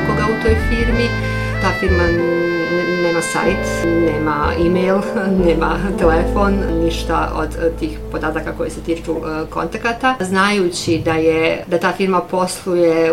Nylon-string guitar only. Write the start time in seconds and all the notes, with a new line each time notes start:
1.88 C4 G4 B4
2.18 C4 G4 B4
4.41 C4 G4 B4
4.73 C4 G4 B4
5.99 C4 G4
6.05 B4